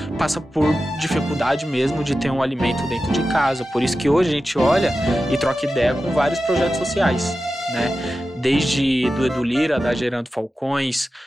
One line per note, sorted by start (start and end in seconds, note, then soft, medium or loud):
0.10 0.32 C2 soft
0.10 0.32 C3 soft
0.10 0.32 D3 soft
0.10 0.32 G3 soft
0.10 0.32 C4 soft
0.10 0.32 D4 soft
0.10 0.32 E4 soft
0.10 0.32 E4 medium
0.60 0.82 G1 medium
0.60 0.82 G2 medium
0.60 0.82 D3 medium
0.60 0.82 G3 medium
0.60 0.82 C4 medium
0.60 0.82 D4 medium
0.60 0.82 E4 medium
0.60 0.97 A5 medium
1.00 1.12 G5 medium
1.10 1.32 F2 medium
1.10 1.32 D3 medium
1.10 1.32 F3 medium
1.10 1.32 A3 medium
1.10 1.32 C4 medium
1.10 1.32 D4 medium
1.10 1.32 F4 medium
1.10 1.49 F5 medium
1.49 1.61 E5 medium
1.61 1.98 F5 medium
1.85 2.07 C2 medium
1.85 2.06 C3 medium
1.85 2.07 D3 soft
1.85 2.06 A3 soft
1.85 2.07 A3 soft
1.85 2.07 C4 soft
1.85 2.06 D4 soft
1.85 2.07 F4 soft
2.10 2.31 A#1 medium
2.10 2.31 A#2 soft
2.10 2.31 C#3 soft
2.10 2.31 F3 soft
2.10 2.31 A#3 soft
2.10 2.31 C#4 soft
2.10 2.31 F4 soft
2.10 2.32 F4 medium
2.59 2.81 F1 medium
2.59 2.81 F2 medium
2.59 2.81 C#3 medium
2.59 2.81 F3 medium
2.59 2.81 A#3 medium
2.59 2.81 C#4 medium
2.59 2.81 F4 medium
2.59 2.94 A#5 medium
2.91 2.97 F#1 soft
2.97 3.03 G1 medium
2.97 3.09 A5 medium
3.03 3.09 G#1 medium
3.09 3.30 A1 medium
3.09 3.30 A2 medium
3.09 3.30 C3 medium
3.09 3.30 F3 medium
3.09 3.30 A3 medium
3.09 3.30 C4 medium
3.09 3.30 F4 medium
3.09 3.44 G5 medium
3.47 3.59 F5 medium
3.59 3.96 G5 medium
3.83 4.04 A1 medium
3.83 4.04 A2 medium
3.83 4.04 C3 soft
3.83 4.04 F3 soft
3.83 4.04 A3 soft
3.83 4.04 C4 soft
3.83 4.04 F4 medium
3.83 4.04 F4 soft
4.08 4.29 A#1 medium
4.08 4.29 A#2 medium
4.08 4.29 D3 soft
4.08 4.29 F3 soft
4.08 4.29 A#3 soft
4.08 4.29 D4 soft
4.08 4.29 F4 soft
4.57 4.78 F1 medium
4.57 4.78 F2 medium
4.57 4.78 D3 medium
4.57 4.78 F3 medium
4.57 4.78 A#3 medium
4.57 4.78 D4 medium
4.57 4.78 F4 medium
4.57 4.92 F5 medium
4.88 4.94 G#1 soft
4.94 5.01 A1 medium
4.94 5.07 E5 medium
5.01 5.07 A#1 medium
5.05 5.27 B1 medium
5.05 5.27 B2 medium
5.05 5.27 D3 medium
5.05 5.27 G3 medium
5.05 5.27 B3 medium
5.05 5.27 F4 medium
5.05 5.27 G4 medium
5.05 5.69 D5 medium
5.69 5.78 E5 medium
5.78 6.01 B1 medium
5.78 6.02 B2 medium
5.78 6.01 D3 soft
5.78 6.02 G3 soft
5.78 6.01 B3 soft
5.78 6.02 B3 soft
5.78 6.01 F4 soft
5.78 6.02 F4 medium
5.78 6.02 G4 medium
5.78 5.87 D5 medium
5.87 5.96 C5 medium
5.96 6.05 D5 medium
6.05 6.26 C2 medium
6.05 6.26 C3 medium
6.05 6.26 E3 soft
6.05 6.26 G3 soft
6.05 6.26 C4 soft
6.05 6.26 E4 soft
6.05 6.26 G4 soft
6.05 6.27 G4 soft
6.05 7.05 E5 medium
6.54 6.76 G1 medium
6.54 6.76 G2 medium
6.54 6.76 E3 medium
6.54 6.76 G3 medium
6.54 6.75 C4 medium
6.54 6.76 C4 medium
6.54 6.75 E4 medium
6.54 6.76 G4 medium
6.87 6.92 D2 soft
6.92 6.98 D#2 medium
6.99 7.04 E2 medium
7.04 7.25 F2 medium
7.04 7.25 F3 medium
7.04 7.25 A3 medium
7.04 7.25 C4 medium
7.04 7.25 F4 medium
7.04 7.25 A4 medium
7.04 7.26 A4 medium
7.04 8.53 F5 medium
7.78 7.99 C2 medium
7.78 7.99 C3 medium
7.78 7.99 F3 soft
7.78 7.99 A3 soft
7.78 7.99 C4 soft
7.78 7.99 F4 soft
7.78 7.99 A4 medium
7.78 7.99 A4 soft
8.03 8.24 F2 medium
8.03 8.24 F3 medium
8.03 8.24 A3 soft
8.03 8.24 C4 soft
8.03 8.24 F4 soft
8.03 8.24 A4 soft
8.52 8.74 C2 medium
8.52 8.74 C3 medium
8.52 8.74 F3 medium
8.52 8.74 A3 medium
8.52 8.74 C4 medium
8.52 8.74 F4 medium
8.52 8.74 A4 medium
9.03 9.24 D2 medium
9.03 9.24 D3 medium
9.03 9.24 F3 medium
9.03 9.24 A3 medium
9.03 9.24 D4 medium
9.03 9.26 A4 medium
9.03 9.24 A4 medium
9.03 9.26 D5 medium
9.29 9.40 C5 medium
9.29 9.40 E5 medium
9.55 9.66 D5 medium
9.55 9.65 F5 medium
9.76 9.98 A1 medium
9.76 9.98 A2 medium
9.76 9.98 F3 medium
9.76 9.98 A3 medium
9.76 9.98 D4 soft
9.76 9.98 A4 medium
9.76 9.90 A#4 medium
9.76 9.90 D5 medium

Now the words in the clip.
passa por dificuldade mesmo de ter um alimento dentro de casa. Por isso que hoje a gente olha e troca ideia com vários projetos sociais. Né? Desde do Edu Lira, da Gerando Falcões,